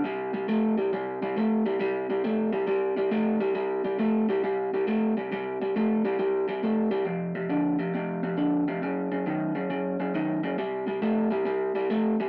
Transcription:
X:1
M:4/4
L:1/8
Q:"Swing" 1/4=137
K:F
V:1 name="Clean electric guitar" clef=bass
[C,G,] [C,G,] [C,A,] [C,G,] [C,G,] [C,G,] [C,A,] [C,G,] | [C,G,] [C,G,] [C,A,] [C,G,] [C,G,] [C,G,] [C,A,] [C,G,] | [C,G,] [C,G,] [C,A,] [C,G,] [C,G,] [C,G,] [C,A,] [C,G,] | [C,G,] [C,G,] [C,A,] [C,G,] [C,G,] [C,G,] [C,A,] [C,G,] |
[F,,C,] [F,,C,] [F,,D,] [F,,C,] [F,,C,] [F,,C,] [F,,D,] [F,,C,] | [^F,,^C,] [F,,C,] [F,,_E,] [F,,C,] [F,,C,] [F,,C,] [F,,E,] [F,,C,] | [C,G,] [C,G,] [C,A,] [C,G,] [C,G,] [C,G,] [C,A,] [C,G,] |]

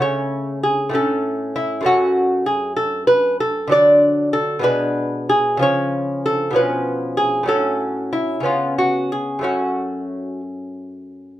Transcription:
X:1
M:6/8
L:1/8
Q:3/8=63
K:F#m
V:1 name="Lute"
c2 G A2 E | F2 G A B A | d2 A B2 G | c2 A B2 G |
A2 E ^E F G | F3 z3 |]
V:2 name="Lute" clef=bass
[C,A,C]3 [A,,A,C]3 | [F,,A,C]6 | [D,F,D]3 [B,,G,D]3 | [C,^E,C]3 [B,,E,C]3 |
[A,,F,C]3 [C,B,C]3 | [F,,A,C]6 |]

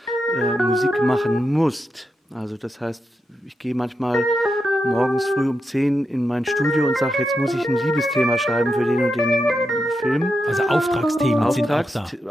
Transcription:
X:1
M:4/4
L:1/8
Q:"Swing" 1/4=119
K:Bbdor
V:1 name="Tonewheel organ"
B A _G A2 z3 | z8 | B A G G2 z3 | z A B c d F B d |
=d B A c d c B =A | A G F E =D2 z2 |]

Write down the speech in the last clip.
äh, Musik machen musst. Also das heißt, ich gehe manchmal morgens früh um zehn in mein Studio und sage, jetzt muss ich ein Liebesthema schreiben für den und den Film. Also Auftragsthemen Auftrags, sind auch da.